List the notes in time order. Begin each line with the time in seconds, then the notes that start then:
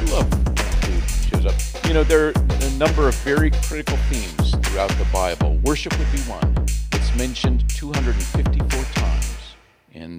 Already playing: F1
0.06 open hi-hat
0.20 kick, closed hi-hat
0.31 C2, kick, closed hi-hat, shaker
0.46 kick, closed hi-hat
0.58 clap, open hi-hat, shaker
0.72 F1, snare, closed hi-hat
0.83 kick, snare, clap, closed hi-hat, shaker
0.97 closed hi-hat
1.08 F1, open hi-hat, shaker
1.23 closed hi-hat
1.34 kick, shaker
1.48 snare
1.59 open hi-hat, shaker
1.74 snare
1.84 kick, snare, clap, shaker
2.10 open hi-hat, shaker
2.35 kick, shaker
2.49 kick, snare
2.61 snare, open hi-hat, shaker
2.86 kick, snare, clap, shaker
3.01 snare
3.12 open hi-hat, shaker
3.26 snare
3.37 kick, shaker
3.52 snare
3.63 open hi-hat, shaker
3.87 kick, snare, clap, shaker
4.13 open hi-hat
4.28 closed hi-hat
4.39 kick, shaker
4.53 kick
4.64 clap, open hi-hat, shaker
4.79 snare
4.90 kick, snare, clap, shaker
5.15 open hi-hat, shaker
5.30 closed hi-hat
5.41 kick
5.66 open hi-hat
5.91 kick, clap
6.17 open hi-hat
6.42 kick
6.56 kick
6.68 open hi-hat
6.93 kick, clap
7.19 open hi-hat
7.44 kick
7.69 open hi-hat
7.95 kick, clap
8.20 open hi-hat
8.34 kick
8.46 kick
8.60 kick
8.71 clap, open hi-hat
8.97 kick, clap
9.22 open hi-hat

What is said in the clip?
love when food shows up. You know, there are a number of very critical themes throughout the Bible. Worship would be one. It's mentioned 254 times in